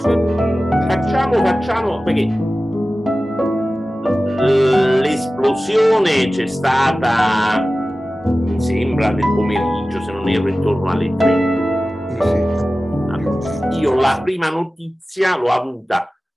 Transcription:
0.04 E1 E2 G#4 D5
0.38 B2 E5
0.72 D3 F#5
1.06 G#3
1.38 B3 G#5
2.06 A1 A2
2.40 E3
2.73 G#3
3.06 C#4 E5
3.39 E4 C#5
4.06 G1 G2 B4 D5
4.38 D3 E5
4.73 G3 F#5
5.09 B3
5.43 D4 G5
6.15 F#1 F#2
6.50 C#3
6.85 E3
7.19 A3 F#5
7.53 C#4 E5
8.25 E1 E2
8.58 B2
8.92 D3
9.22 G#3 B5
9.56 B3 G#5
10.24 F#1 F#2
10.57 C#3
10.91 A3
11.20 A4 E5
11.24 C#4
11.56 E4
12.20 E1 E2 G#4 D5
12.59 B2
12.93 D3
13.26 G#3 C#5
13.45 E5
13.63 B3 F#5
13.98 E5

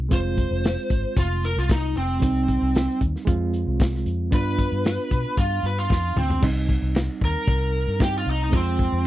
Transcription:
0.09 F1 G#3 C4 F4, kick, closed hi-hat
0.14 C5
0.37 kick, closed hi-hat
0.51 F1
0.64 snare, closed hi-hat
0.90 G#1, kick, closed hi-hat
1.16 F1 F4, kick, closed hi-hat
1.43 A#4, closed hi-hat
1.57 C2 F4
1.69 D#4, kick, snare, closed hi-hat
1.96 F1 C4, closed hi-hat
2.20 C2 G3 C4 D#4, kick, closed hi-hat
2.48 kick, closed hi-hat
2.62 C2
2.75 snare, closed hi-hat
3.01 D#2, kick, closed hi-hat
3.16 snare
3.25 F2 G#3 C4 F4, kick, closed hi-hat
3.53 closed hi-hat
3.67 C2
3.80 kick, snare, closed hi-hat
3.95 snare
4.06 F2, closed hi-hat
4.31 G2 B3 D4 F4 B4, kick, closed hi-hat
4.58 kick, closed hi-hat
4.72 G2
4.85 snare, closed hi-hat
5.11 B2, kick, closed hi-hat
5.37 G2 F4, kick, closed hi-hat
5.63 G2 B4, closed hi-hat
5.79 F4
5.90 F2 F4, kick, snare
6.16 D2 C4, mid tom
6.30 floor tom
6.41 C2 G3 C4 D#4, kick, crash
6.69 kick
6.82 C2
6.95 snare, ride bell
7.21 D#2 A#4, kick
7.47 C2, kick, ride bell
7.87 G2
7.98 G3 C4 D#4, kick, snare, ride bell
8.03 G4
8.18 F4
8.26 C2
8.31 D#4
8.44 D#4
8.50 F2 G#3 C4, kick, ride bell
8.54 C4 F4
8.79 kick
8.92 F2

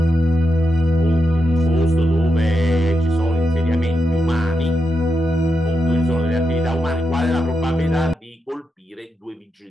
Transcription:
Already playing: E2 E3 B3 E4 B4
0.16 B3 B4

